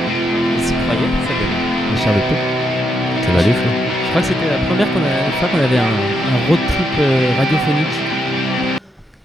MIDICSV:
0, 0, Header, 1, 2, 480
1, 0, Start_track
1, 0, Tempo, 472441
1, 71, Time_signature, 4, 2, 24, 8
1, 8920, End_track
2, 0, Start_track
2, 0, Title_t, "Overdriven electric guitar"
2, 0, Program_c, 0, 29
2, 62, Note_on_c, 0, 41, 88
2, 64, Note_on_c, 0, 48, 80
2, 72, Note_on_c, 0, 53, 90
2, 79, Note_on_c, 0, 57, 92
2, 84, Note_on_c, 0, 60, 92
2, 93, Note_on_c, 0, 65, 97
2, 1257, Note_off_c, 0, 41, 0
2, 1258, Note_off_c, 0, 48, 0
2, 1259, Note_off_c, 0, 65, 0
2, 1262, Note_off_c, 0, 53, 0
2, 1271, Note_on_c, 0, 65, 83
2, 1273, Note_off_c, 0, 60, 0
2, 1277, Note_on_c, 0, 60, 74
2, 1279, Note_off_c, 0, 57, 0
2, 1283, Note_on_c, 0, 57, 71
2, 1293, Note_on_c, 0, 53, 64
2, 1295, Note_on_c, 0, 48, 72
2, 1303, Note_on_c, 0, 41, 61
2, 1500, Note_off_c, 0, 65, 0
2, 1506, Note_off_c, 0, 41, 0
2, 1511, Note_off_c, 0, 53, 0
2, 1512, Note_off_c, 0, 48, 0
2, 1518, Note_on_c, 0, 41, 66
2, 1527, Note_on_c, 0, 48, 72
2, 1530, Note_on_c, 0, 53, 74
2, 1531, Note_off_c, 0, 57, 0
2, 1535, Note_on_c, 0, 57, 80
2, 1538, Note_off_c, 0, 60, 0
2, 1542, Note_on_c, 0, 60, 78
2, 1549, Note_on_c, 0, 65, 73
2, 1985, Note_off_c, 0, 41, 0
2, 1989, Note_off_c, 0, 48, 0
2, 1991, Note_off_c, 0, 53, 0
2, 1999, Note_on_c, 0, 48, 84
2, 2000, Note_off_c, 0, 65, 0
2, 2006, Note_on_c, 0, 52, 80
2, 2014, Note_off_c, 0, 57, 0
2, 2018, Note_on_c, 0, 55, 82
2, 2021, Note_off_c, 0, 60, 0
2, 2025, Note_on_c, 0, 60, 104
2, 2030, Note_on_c, 0, 64, 92
2, 3196, Note_off_c, 0, 64, 0
2, 3200, Note_on_c, 0, 64, 84
2, 3209, Note_off_c, 0, 60, 0
2, 3213, Note_on_c, 0, 60, 69
2, 3219, Note_off_c, 0, 55, 0
2, 3221, Note_off_c, 0, 52, 0
2, 3223, Note_on_c, 0, 55, 70
2, 3225, Note_on_c, 0, 52, 73
2, 3228, Note_off_c, 0, 48, 0
2, 3232, Note_on_c, 0, 48, 60
2, 3439, Note_off_c, 0, 48, 0
2, 3443, Note_on_c, 0, 48, 71
2, 3448, Note_off_c, 0, 52, 0
2, 3452, Note_on_c, 0, 52, 73
2, 3454, Note_off_c, 0, 55, 0
2, 3458, Note_on_c, 0, 55, 80
2, 3459, Note_off_c, 0, 60, 0
2, 3463, Note_on_c, 0, 60, 81
2, 3471, Note_off_c, 0, 64, 0
2, 3475, Note_on_c, 0, 64, 74
2, 3913, Note_off_c, 0, 48, 0
2, 3917, Note_on_c, 0, 48, 82
2, 3923, Note_off_c, 0, 52, 0
2, 3927, Note_on_c, 0, 52, 93
2, 3931, Note_off_c, 0, 55, 0
2, 3935, Note_on_c, 0, 55, 90
2, 3939, Note_off_c, 0, 60, 0
2, 3943, Note_on_c, 0, 60, 90
2, 3947, Note_off_c, 0, 64, 0
2, 3951, Note_on_c, 0, 64, 89
2, 5103, Note_off_c, 0, 64, 0
2, 5105, Note_off_c, 0, 48, 0
2, 5110, Note_off_c, 0, 52, 0
2, 5114, Note_off_c, 0, 55, 0
2, 5115, Note_off_c, 0, 60, 0
2, 5115, Note_on_c, 0, 64, 83
2, 5128, Note_on_c, 0, 60, 69
2, 5136, Note_on_c, 0, 55, 71
2, 5145, Note_on_c, 0, 52, 62
2, 5153, Note_on_c, 0, 48, 63
2, 5344, Note_off_c, 0, 64, 0
2, 5348, Note_off_c, 0, 48, 0
2, 5350, Note_off_c, 0, 60, 0
2, 5354, Note_off_c, 0, 55, 0
2, 5359, Note_off_c, 0, 52, 0
2, 5360, Note_on_c, 0, 48, 73
2, 5371, Note_on_c, 0, 52, 74
2, 5381, Note_on_c, 0, 55, 66
2, 5386, Note_on_c, 0, 60, 73
2, 5395, Note_on_c, 0, 64, 76
2, 5826, Note_off_c, 0, 48, 0
2, 5831, Note_off_c, 0, 52, 0
2, 5836, Note_off_c, 0, 55, 0
2, 5839, Note_off_c, 0, 60, 0
2, 5843, Note_off_c, 0, 64, 0
2, 5844, Note_on_c, 0, 48, 99
2, 5852, Note_on_c, 0, 52, 98
2, 5860, Note_on_c, 0, 55, 90
2, 5866, Note_on_c, 0, 60, 112
2, 5870, Note_on_c, 0, 67, 104
2, 6072, Note_off_c, 0, 67, 0
2, 6076, Note_on_c, 0, 67, 75
2, 6088, Note_off_c, 0, 60, 0
2, 6092, Note_on_c, 0, 60, 60
2, 6103, Note_off_c, 0, 55, 0
2, 6107, Note_on_c, 0, 55, 57
2, 6310, Note_off_c, 0, 52, 0
2, 6314, Note_on_c, 0, 52, 67
2, 6321, Note_off_c, 0, 55, 0
2, 6325, Note_on_c, 0, 55, 81
2, 6334, Note_off_c, 0, 60, 0
2, 6338, Note_on_c, 0, 60, 80
2, 6341, Note_off_c, 0, 67, 0
2, 6345, Note_on_c, 0, 67, 84
2, 6545, Note_off_c, 0, 67, 0
2, 6549, Note_on_c, 0, 67, 70
2, 6563, Note_off_c, 0, 60, 0
2, 6568, Note_on_c, 0, 60, 78
2, 6573, Note_off_c, 0, 55, 0
2, 6577, Note_on_c, 0, 55, 60
2, 6785, Note_off_c, 0, 48, 0
2, 6789, Note_on_c, 0, 48, 98
2, 6795, Note_off_c, 0, 52, 0
2, 6799, Note_on_c, 0, 52, 92
2, 6802, Note_off_c, 0, 55, 0
2, 6806, Note_on_c, 0, 55, 95
2, 6807, Note_off_c, 0, 60, 0
2, 6811, Note_on_c, 0, 60, 99
2, 6818, Note_off_c, 0, 67, 0
2, 6822, Note_on_c, 0, 67, 103
2, 7031, Note_off_c, 0, 67, 0
2, 7035, Note_on_c, 0, 67, 77
2, 7047, Note_off_c, 0, 60, 0
2, 7051, Note_on_c, 0, 60, 60
2, 7058, Note_off_c, 0, 55, 0
2, 7062, Note_on_c, 0, 55, 55
2, 7264, Note_off_c, 0, 52, 0
2, 7268, Note_on_c, 0, 52, 75
2, 7275, Note_off_c, 0, 55, 0
2, 7280, Note_on_c, 0, 55, 76
2, 7287, Note_off_c, 0, 60, 0
2, 7291, Note_on_c, 0, 60, 75
2, 7295, Note_off_c, 0, 67, 0
2, 7299, Note_on_c, 0, 67, 81
2, 7498, Note_off_c, 0, 67, 0
2, 7502, Note_on_c, 0, 67, 79
2, 7517, Note_off_c, 0, 60, 0
2, 7521, Note_on_c, 0, 60, 66
2, 7531, Note_off_c, 0, 55, 0
2, 7535, Note_on_c, 0, 55, 63
2, 7737, Note_off_c, 0, 48, 0
2, 7741, Note_on_c, 0, 48, 92
2, 7746, Note_off_c, 0, 52, 0
2, 7750, Note_on_c, 0, 52, 98
2, 7754, Note_off_c, 0, 55, 0
2, 7758, Note_on_c, 0, 55, 105
2, 7762, Note_off_c, 0, 60, 0
2, 7766, Note_on_c, 0, 60, 104
2, 7768, Note_off_c, 0, 67, 0
2, 7772, Note_on_c, 0, 67, 107
2, 7982, Note_off_c, 0, 67, 0
2, 7986, Note_on_c, 0, 67, 67
2, 8000, Note_off_c, 0, 60, 0
2, 8004, Note_on_c, 0, 60, 61
2, 8014, Note_off_c, 0, 55, 0
2, 8018, Note_on_c, 0, 55, 56
2, 8221, Note_off_c, 0, 52, 0
2, 8225, Note_on_c, 0, 52, 72
2, 8235, Note_off_c, 0, 55, 0
2, 8239, Note_on_c, 0, 55, 77
2, 8247, Note_off_c, 0, 60, 0
2, 8251, Note_on_c, 0, 60, 77
2, 8253, Note_off_c, 0, 67, 0
2, 8257, Note_on_c, 0, 67, 77
2, 8470, Note_off_c, 0, 67, 0
2, 8474, Note_on_c, 0, 67, 83
2, 8481, Note_off_c, 0, 60, 0
2, 8485, Note_on_c, 0, 60, 79
2, 8497, Note_off_c, 0, 55, 0
2, 8501, Note_on_c, 0, 55, 65
2, 8707, Note_off_c, 0, 48, 0
2, 8711, Note_on_c, 0, 48, 93
2, 8714, Note_off_c, 0, 52, 0
2, 8718, Note_off_c, 0, 55, 0
2, 8718, Note_on_c, 0, 52, 87
2, 8722, Note_on_c, 0, 55, 91
2, 8730, Note_off_c, 0, 60, 0
2, 8734, Note_on_c, 0, 60, 104
2, 8737, Note_off_c, 0, 67, 0
2, 8741, Note_on_c, 0, 67, 92
2, 8920, Note_off_c, 0, 48, 0
2, 8920, Note_off_c, 0, 52, 0
2, 8920, Note_off_c, 0, 55, 0
2, 8920, Note_off_c, 0, 60, 0
2, 8920, Note_off_c, 0, 67, 0
2, 8920, End_track
0, 0, End_of_file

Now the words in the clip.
On s'y croyait, ça donne la chair de poule. Ça va aller, Flo? Je crois que c'était la première qu'on a- fois qu'on avait un, un road trip euh, radiophonique.